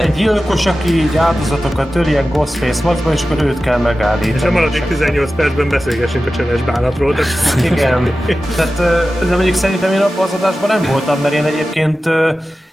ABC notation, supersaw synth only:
X:1
M:4/4
L:1/16
Q:"Swing 16ths" 1/4=143
K:Bb
V:1 name="Supersaw synth"
[CFG] z2 [CFGAe] z2 [CFGAe]3 [CFGAe]2 [CFGAd]2 [B,DFAf]2 [B,DFAd] | [B,DFAd] z2 [B,DFAd] z2 [B,DFAd]3 [B,DFAd]3 [B,DFAd]2 [B,DFAd] z | [B,DFd] z2 [B,DFAd] z2 [B,DFAd]3 [B,DFAd]3 [B,DFAd]2 [B,DFAd] z | [B,EFG] z2 [B,EFGd] z2 [B,EFGd]3 [B,EFGd]3 [B,EFGd]2 [B,EFGd] z |
[B,EFGd] z2 [B,EFGd] z2 [B,EFGd]3 [B,EFGd]3 [B,EFGd]2 [B,EFGd] z | [B,DFAd]16- | [B,DFAd]16 |]